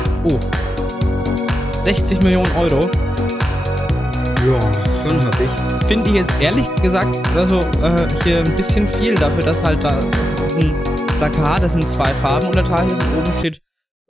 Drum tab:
HH |x-xxxxxxx-xxx-xx|x-xxxxxxx-xxx-xx|x-xxxxxxx-xxx-xx|xxxxxxxxxxxxx-xx|
CP |----x-------x---|----x-------x---|----x-------x---|----x-------x---|
BD |o---o---o---o---|o-o-o---o---o---|o---o---o---o---|o-o-o---o---o---|

HH |x-xxxxxxx-xxx-xx|x-xxxxxxx-xxx-xx|x-xxxxxxx-xxx-xx|
CP |----x-------x---|----x-------x---|----x-------x---|
BD |o---o---o---o---|o-o-o---o---o---|o---o---o---o---|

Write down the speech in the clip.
Oh. 60 Millionen Euro. Ja, schon hab ich. Finde ich jetzt ehrlich gesagt, also äh, hier ein bisschen viel dafür, dass halt da, das ist ein Plakat, das in zwei Farben unterteilt ist und oben steht